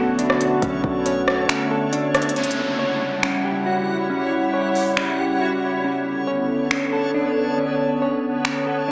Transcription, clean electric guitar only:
0, 0, Header, 1, 2, 480
1, 0, Start_track
1, 0, Tempo, 434783
1, 688, Time_signature, 4, 2, 24, 8
1, 9837, End_track
2, 0, Start_track
2, 0, Title_t, "Clean electric guitar"
2, 0, Program_c, 0, 27
2, 0, Note_on_c, 0, 61, 76
2, 0, Note_on_c, 0, 69, 77
2, 0, Note_on_c, 0, 73, 82
2, 208, Note_on_c, 0, 62, 92
2, 674, Note_off_c, 0, 61, 0
2, 687, Note_off_c, 0, 73, 0
2, 687, Note_on_c, 0, 61, 90
2, 1174, Note_on_c, 0, 73, 85
2, 1408, Note_off_c, 0, 69, 0
2, 1633, Note_off_c, 0, 61, 0
2, 1647, Note_on_c, 0, 61, 82
2, 1648, Note_off_c, 0, 62, 0
2, 1887, Note_on_c, 0, 69, 72
2, 2127, Note_on_c, 0, 62, 91
2, 2597, Note_off_c, 0, 61, 0
2, 2606, Note_off_c, 0, 62, 0
2, 2608, Note_off_c, 0, 69, 0
2, 2611, Note_off_c, 0, 73, 0
2, 2611, Note_on_c, 0, 61, 84
2, 3082, Note_on_c, 0, 73, 75
2, 3552, Note_off_c, 0, 61, 0
2, 3565, Note_on_c, 0, 61, 67
2, 3804, Note_on_c, 0, 67, 71
2, 4042, Note_on_c, 0, 66, 86
2, 4510, Note_off_c, 0, 61, 0
2, 4524, Note_on_c, 0, 61, 87
2, 4525, Note_off_c, 0, 73, 0
2, 5007, Note_on_c, 0, 73, 81
2, 5246, Note_off_c, 0, 67, 0
2, 5473, Note_off_c, 0, 61, 0
2, 5485, Note_off_c, 0, 66, 0
2, 5486, Note_on_c, 0, 61, 70
2, 5730, Note_on_c, 0, 67, 67
2, 5975, Note_on_c, 0, 66, 89
2, 6437, Note_off_c, 0, 61, 0
2, 6448, Note_off_c, 0, 73, 0
2, 6449, Note_off_c, 0, 67, 0
2, 6451, Note_on_c, 0, 61, 90
2, 6452, Note_off_c, 0, 66, 0
2, 6926, Note_on_c, 0, 73, 76
2, 7394, Note_off_c, 0, 61, 0
2, 7407, Note_on_c, 0, 61, 72
2, 7647, Note_on_c, 0, 69, 74
2, 7888, Note_on_c, 0, 62, 84
2, 8353, Note_off_c, 0, 61, 0
2, 8366, Note_on_c, 0, 61, 82
2, 8367, Note_off_c, 0, 73, 0
2, 8853, Note_on_c, 0, 73, 76
2, 9087, Note_off_c, 0, 69, 0
2, 9314, Note_off_c, 0, 61, 0
2, 9327, Note_on_c, 0, 61, 74
2, 9328, Note_off_c, 0, 62, 0
2, 9567, Note_on_c, 0, 69, 67
2, 9837, Note_off_c, 0, 61, 0
2, 9837, Note_off_c, 0, 69, 0
2, 9837, Note_off_c, 0, 73, 0
2, 9837, End_track
0, 0, End_of_file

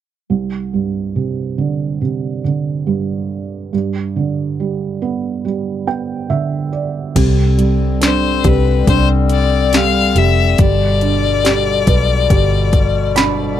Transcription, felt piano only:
0, 0, Header, 1, 2, 480
1, 0, Start_track
1, 0, Tempo, 857143
1, 169, Time_signature, 4, 2, 24, 8
1, 7612, End_track
2, 0, Start_track
2, 0, Title_t, "Felt piano"
2, 0, Program_c, 0, 0
2, 167, Note_on_c, 0, 36, 38
2, 268, Control_c, 0, 64, 127
2, 411, Note_on_c, 0, 43, 31
2, 648, Note_on_c, 0, 48, 34
2, 885, Note_on_c, 0, 50, 42
2, 1119, Note_off_c, 0, 48, 0
2, 1128, Note_on_c, 0, 48, 35
2, 1348, Note_off_c, 0, 43, 0
2, 1359, Note_off_c, 0, 50, 0
2, 1368, Note_on_c, 0, 50, 41
2, 1605, Note_on_c, 0, 43, 42
2, 2065, Note_off_c, 0, 36, 0
2, 2066, Note_off_c, 0, 48, 0
2, 2067, Note_off_c, 0, 50, 0
2, 2072, Note_off_c, 0, 43, 0
2, 2089, Note_on_c, 0, 43, 48
2, 2095, Control_c, 0, 64, 0
2, 2190, Control_c, 0, 64, 127
2, 2331, Note_on_c, 0, 50, 35
2, 2574, Note_on_c, 0, 55, 39
2, 2810, Note_on_c, 0, 59, 40
2, 3042, Note_off_c, 0, 55, 0
2, 3051, Note_on_c, 0, 55, 38
2, 3267, Note_off_c, 0, 50, 0
2, 3279, Note_off_c, 0, 59, 0
2, 3288, Note_on_c, 0, 59, 43
2, 3289, Note_on_c, 0, 79, 50
2, 3512, Note_off_c, 0, 79, 0
2, 3526, Note_on_c, 0, 50, 43
2, 3527, Note_on_c, 0, 76, 55
2, 3751, Note_off_c, 0, 76, 0
2, 3766, Note_on_c, 0, 74, 48
2, 3986, Note_off_c, 0, 43, 0
2, 3986, Note_off_c, 0, 59, 0
2, 3987, Note_off_c, 0, 55, 0
2, 3990, Note_off_c, 0, 74, 0
2, 3993, Note_off_c, 0, 50, 0
2, 4005, Note_on_c, 0, 48, 62
2, 4016, Control_c, 0, 64, 0
2, 4123, Control_c, 0, 64, 127
2, 4244, Note_on_c, 0, 55, 47
2, 4485, Note_on_c, 0, 62, 58
2, 4728, Note_on_c, 0, 67, 48
2, 4960, Note_off_c, 0, 62, 0
2, 4968, Note_on_c, 0, 62, 58
2, 5184, Note_off_c, 0, 55, 0
2, 5451, Note_on_c, 0, 55, 51
2, 5666, Note_off_c, 0, 67, 0
2, 5690, Note_on_c, 0, 67, 50
2, 5905, Note_off_c, 0, 48, 0
2, 5906, Note_off_c, 0, 62, 0
2, 5916, Note_off_c, 0, 55, 0
2, 5922, Note_off_c, 0, 67, 0
2, 5932, Note_on_c, 0, 55, 54
2, 5936, Control_c, 0, 64, 0
2, 6042, Control_c, 0, 64, 127
2, 6171, Note_on_c, 0, 62, 50
2, 6407, Note_on_c, 0, 67, 52
2, 6650, Note_on_c, 0, 71, 55
2, 6880, Note_off_c, 0, 67, 0
2, 6889, Note_on_c, 0, 67, 48
2, 7107, Note_off_c, 0, 62, 0
2, 7368, Note_on_c, 0, 62, 54
2, 7368, Note_on_c, 0, 83, 71
2, 7587, Note_off_c, 0, 71, 0
2, 7612, Note_off_c, 0, 55, 0
2, 7612, Note_off_c, 0, 62, 0
2, 7612, Note_off_c, 0, 67, 0
2, 7612, Note_off_c, 0, 83, 0
2, 7612, End_track
0, 0, End_of_file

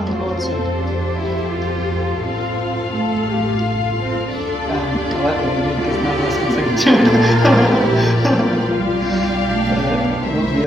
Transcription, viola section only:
0, 0, Header, 1, 2, 480
1, 0, Start_track
1, 0, Tempo, 727273
1, 34, Time_signature, 3, 2, 24, 8
1, 1473, Tempo, 704225
1, 3393, Tempo, 796813
1, 3873, Tempo, 728155
1, 5793, Tempo, 750939
1, 6997, End_track
2, 0, Start_track
2, 0, Title_t, "Viola section"
2, 0, Program_c, 0, 48
2, 31, Note_on_c, 0, 65, 36
2, 275, Note_off_c, 0, 65, 0
2, 284, Note_on_c, 0, 69, 42
2, 518, Note_on_c, 0, 67, 46
2, 525, Note_off_c, 0, 69, 0
2, 1470, Note_off_c, 0, 67, 0
2, 1483, Note_on_c, 0, 65, 47
2, 1934, Note_off_c, 0, 65, 0
2, 1947, Note_on_c, 0, 69, 50
2, 2179, Note_on_c, 0, 67, 45
2, 2180, Note_off_c, 0, 69, 0
2, 2412, Note_on_c, 0, 65, 46
2, 2420, Note_off_c, 0, 67, 0
2, 2902, Note_off_c, 0, 65, 0
2, 2904, Note_on_c, 0, 69, 49
2, 3141, Note_off_c, 0, 69, 0
2, 3143, Note_on_c, 0, 67, 52
2, 3392, Note_off_c, 0, 67, 0
2, 3401, Note_on_c, 0, 65, 54
2, 3878, Note_off_c, 0, 65, 0
2, 3882, Note_on_c, 0, 64, 47
2, 4126, Note_off_c, 0, 64, 0
2, 4134, Note_on_c, 0, 65, 52
2, 4369, Note_off_c, 0, 65, 0
2, 4369, Note_on_c, 0, 67, 53
2, 4602, Note_off_c, 0, 67, 0
2, 4608, Note_on_c, 0, 69, 57
2, 4845, Note_off_c, 0, 69, 0
2, 4849, Note_on_c, 0, 70, 61
2, 5084, Note_off_c, 0, 70, 0
2, 5091, Note_on_c, 0, 67, 59
2, 5323, Note_off_c, 0, 67, 0
2, 5328, Note_on_c, 0, 65, 60
2, 6261, Note_on_c, 0, 62, 52
2, 6272, Note_off_c, 0, 65, 0
2, 6738, Note_off_c, 0, 62, 0
2, 6746, Note_on_c, 0, 64, 41
2, 6990, Note_off_c, 0, 64, 0
2, 6997, End_track
0, 0, End_of_file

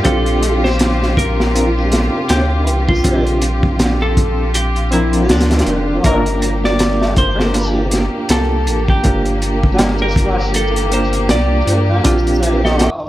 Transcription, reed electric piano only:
0, 0, Header, 1, 2, 480
1, 0, Start_track
1, 0, Key_signature, -2, "minor"
1, 0, Tempo, 750000
1, 28, Time_signature, 4, 2, 24, 8
1, 8260, End_track
2, 0, Start_track
2, 0, Title_t, "Reed electric piano"
2, 0, Program_c, 0, 4
2, 0, Control_c, 0, 64, 127
2, 26, Note_on_c, 0, 60, 105
2, 30, Note_on_c, 0, 62, 92
2, 36, Note_on_c, 0, 65, 94
2, 37, Control_c, 0, 64, 0
2, 41, Note_on_c, 0, 67, 108
2, 149, Control_c, 0, 64, 127
2, 962, Note_off_c, 0, 60, 0
2, 964, Note_off_c, 0, 62, 0
2, 967, Note_off_c, 0, 65, 0
2, 970, Note_off_c, 0, 67, 0
2, 983, Note_on_c, 0, 60, 78
2, 987, Note_on_c, 0, 62, 69
2, 995, Note_on_c, 0, 65, 71
2, 1000, Note_on_c, 0, 70, 82
2, 1921, Note_off_c, 0, 60, 0
2, 1923, Note_off_c, 0, 62, 0
2, 1927, Note_off_c, 0, 65, 0
2, 1929, Note_off_c, 0, 70, 0
2, 1944, Note_on_c, 0, 60, 88
2, 1949, Note_on_c, 0, 62, 73
2, 1956, Note_on_c, 0, 65, 75
2, 1958, Note_on_c, 0, 67, 91
2, 3121, Note_off_c, 0, 60, 0
2, 3124, Note_off_c, 0, 62, 0
2, 3127, Note_off_c, 0, 65, 0
2, 3128, Note_off_c, 0, 67, 0
2, 3141, Note_on_c, 0, 60, 88
2, 3149, Note_on_c, 0, 62, 75
2, 3153, Note_on_c, 0, 53, 76
2, 3159, Note_on_c, 0, 70, 90
2, 3840, Note_off_c, 0, 60, 0
2, 3844, Note_off_c, 0, 62, 0
2, 3846, Note_off_c, 0, 53, 0
2, 3849, Note_off_c, 0, 70, 0
2, 3861, Note_on_c, 0, 58, 98
2, 3866, Note_on_c, 0, 62, 93
2, 3871, Note_on_c, 0, 65, 94
2, 3877, Control_c, 0, 64, 0
2, 3878, Note_on_c, 0, 70, 104
2, 3987, Control_c, 0, 64, 127
2, 4800, Note_off_c, 0, 58, 0
2, 4802, Note_off_c, 0, 62, 0
2, 4805, Note_off_c, 0, 65, 0
2, 4808, Note_off_c, 0, 70, 0
2, 4822, Note_on_c, 0, 58, 77
2, 4827, Note_on_c, 0, 62, 72
2, 4834, Note_on_c, 0, 65, 73
2, 4837, Note_on_c, 0, 67, 85
2, 5760, Note_off_c, 0, 58, 0
2, 5763, Note_off_c, 0, 62, 0
2, 5766, Note_off_c, 0, 65, 0
2, 5768, Note_off_c, 0, 67, 0
2, 5783, Note_on_c, 0, 58, 82
2, 5791, Note_on_c, 0, 62, 76
2, 5796, Note_on_c, 0, 65, 78
2, 5802, Note_on_c, 0, 67, 97
2, 6961, Note_off_c, 0, 58, 0
2, 6965, Note_off_c, 0, 62, 0
2, 6967, Note_off_c, 0, 65, 0
2, 6970, Note_off_c, 0, 67, 0
2, 6983, Note_on_c, 0, 58, 86
2, 6988, Note_on_c, 0, 62, 81
2, 6996, Note_on_c, 0, 65, 75
2, 7001, Note_on_c, 0, 70, 95
2, 7681, Note_off_c, 0, 58, 0
2, 7683, Note_off_c, 0, 62, 0
2, 7687, Note_off_c, 0, 65, 0
2, 7690, Note_off_c, 0, 70, 0
2, 7704, Note_on_c, 0, 60, 100
2, 7709, Note_on_c, 0, 62, 96
2, 7715, Note_on_c, 0, 65, 98
2, 7716, Control_c, 0, 64, 0
2, 7719, Note_on_c, 0, 67, 106
2, 7823, Control_c, 0, 64, 127
2, 8260, Note_off_c, 0, 60, 0
2, 8260, Note_off_c, 0, 62, 0
2, 8260, Note_off_c, 0, 65, 0
2, 8260, Note_off_c, 0, 67, 0
2, 8260, End_track
0, 0, End_of_file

